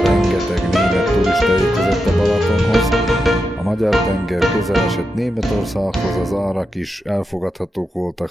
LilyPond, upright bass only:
\new Staff \with { instrumentName = "Upright bass" } { \clef bass \time 4/4 \key bes \major \tempo 4 = 89 bes,,16 r8 a,,8. bes,,16 r8 bes,,8. f,8. bes,,16 | bes,,16 bes,,16 bes,,16 bes,,16 r8. bes,,16 r8 bes,,16 r16 bes,,16 r8. | bes,,16 r8 bes,,8 r2 r8. | }